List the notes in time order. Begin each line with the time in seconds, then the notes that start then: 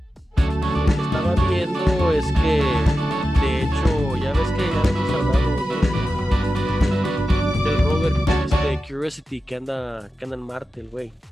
0.37 D2 D3 F#3 A3 C#4 D4 F#4 A4 C#5 A5, kick, closed hi-hat, muted conga
0.49 muted clean electric guitar stroke, closed hi-hat
0.62 A3 D4 F#4 C#5, open hi-hat, muted conga
0.75 D2 A3 D4 F#4 D5, closed hi-hat
0.87 D3, muted clean electric guitar stroke, kick, snare, high conga
0.99 A3 D4 F#4 D5, closed hi-hat
1.12 A3 D4 F#4 D5, open hi-hat, muted conga, low conga
1.24 F#2, muted clean electric guitar stroke, closed hi-hat
1.36 F#2 A3 D4 F#4 C#5, kick, closed hi-hat, muted conga, low conga
1.48 muted clean electric guitar stroke, closed hi-hat
1.61 muted clean electric guitar stroke, open hi-hat
1.74 A3 D4 F#4 D5, closed hi-hat
1.87 muted clean electric guitar stroke, kick, snare, high conga
1.99 E2 A3 D4 F#4 C#5, closed hi-hat, high conga
2.11 B1, muted clean electric guitar stroke, open hi-hat
2.23 C#2, muted clean electric guitar stroke, closed hi-hat
2.35 D2 A3 D4 E4 F#4 C#5, kick, closed hi-hat, muted conga
2.48 muted clean electric guitar stroke, closed hi-hat
2.59 A3 D4 F#4 C#5, open hi-hat, muted conga
2.73 D2 A3 D4 F#4 C#5, snare, closed hi-hat
2.86 D3, muted clean electric guitar stroke, kick, snare, high conga
2.97 A3 D4 F#4 D5, closed hi-hat
3.10 A3 D4 F#4 C#5, open hi-hat, muted conga
3.22 D2, muted clean electric guitar stroke, closed hi-hat
3.35 D2 A3 D4 F#4 C#5, kick, closed hi-hat, muted conga
3.47 muted clean electric guitar stroke, closed hi-hat
3.59 D2, muted clean electric guitar stroke, open hi-hat, low conga
3.72 A3 D4 F#4 C#5, closed hi-hat
3.85 A1, muted clean electric guitar stroke, kick, snare, high conga
3.97 muted clean electric guitar stroke, closed hi-hat, high conga
4.11 F#1, open hi-hat
4.21 muted clean electric guitar stroke, closed hi-hat
4.34 G1 G3 B3 D4 F#4 B4 D5 B5, kick, closed hi-hat
4.46 muted clean electric guitar stroke, closed hi-hat
4.58 D4 F#4 B4 D5, open hi-hat, muted conga
4.71 G1 D4 F#4 B4 E5, snare, closed hi-hat
4.83 G2, muted clean electric guitar stroke, kick, snare, high conga
4.95 D4 F#4 B4 E5, closed hi-hat
5.08 D4 F#4 B4 E5, open hi-hat, muted conga, low conga
5.20 B1, muted clean electric guitar stroke, closed hi-hat
5.33 B1 D4 F#4 B4 D5, kick, closed hi-hat, muted conga, low conga
5.44 muted clean electric guitar stroke, closed hi-hat
5.57 muted clean electric guitar stroke, open hi-hat
5.70 D4 F#4 B4 E5, closed hi-hat
5.82 muted clean electric guitar stroke, kick, snare, high conga
5.93 A1 D4 F#4 B4 D5, closed hi-hat, high conga
6.06 E1, muted clean electric guitar stroke, open hi-hat
6.18 F#1, muted clean electric guitar stroke, closed hi-hat
6.31 G1 D4 F#4 B4 D5, kick, closed hi-hat
6.43 muted clean electric guitar stroke, closed hi-hat
6.55 D4 F#4 B4 D5, open hi-hat, muted conga
6.67 G1 D4 F#4 B4 D5, closed hi-hat
6.79 G2, muted clean electric guitar stroke, kick, snare, high conga
6.91 D4 F#4 B4 E5, closed hi-hat
7.04 D4 F#4 B4 D5, open hi-hat, muted conga
7.17 G1, muted clean electric guitar stroke, closed hi-hat
7.28 G1 D4 F#4 B4 D5 D6, kick, high tom, muted conga
7.41 muted clean electric guitar stroke, high tom
7.53 G1, muted clean electric guitar stroke, mid tom, low conga
7.65 D4 F#4 B4 D5, mid tom
7.78 E1, muted clean electric guitar stroke, kick, mid tom, high conga
7.90 muted clean electric guitar stroke, mid tom, high conga
8.03 C#2, floor tom
8.15 muted clean electric guitar stroke, floor tom
8.27 D2 D3 F#3 A3 C#4 F#4 A4 C#5 D5 A5, kick, snare, muted conga
8.51 D2 C#4 F#4 A4 C#5 D5 A5, kick, crash, muted conga